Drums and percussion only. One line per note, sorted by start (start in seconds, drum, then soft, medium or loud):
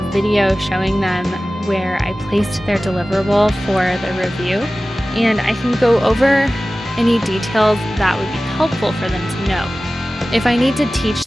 0.12 closed hi-hat medium
0.50 kick loud
0.50 closed hi-hat medium
0.87 kick medium
0.87 closed hi-hat medium
1.07 snare soft
1.25 snare loud
1.25 closed hi-hat medium
1.63 closed hi-hat medium
2.00 kick medium
2.00 high tom soft
2.38 mid tom medium
2.56 mid tom medium
2.75 snare medium
3.12 snare medium
3.31 snare medium
3.49 kick loud
3.49 crash medium
3.86 open hi-hat soft
4.23 snare loud
4.23 open hi-hat medium
4.61 open hi-hat soft
4.98 kick loud
4.98 open hi-hat medium
5.36 open hi-hat soft
5.73 snare medium
5.73 open hi-hat medium
6.10 kick medium
6.10 open hi-hat medium
6.47 kick loud
6.47 open hi-hat medium
6.85 open hi-hat medium
7.22 snare loud
7.22 open hi-hat medium
7.60 open hi-hat medium
7.97 kick loud
7.97 open hi-hat medium
8.35 open hi-hat soft
8.72 snare loud
8.72 open hi-hat medium
9.09 kick medium
9.09 open hi-hat medium
9.46 kick loud
9.46 open hi-hat medium
9.84 open hi-hat soft
10.21 snare loud
10.21 open hi-hat medium
10.58 open hi-hat soft
10.95 kick medium
10.95 open hi-hat medium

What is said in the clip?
video showing them where I placed their deliverable for the review. And I can go over any details that would be helpful for them to know. If I need to teach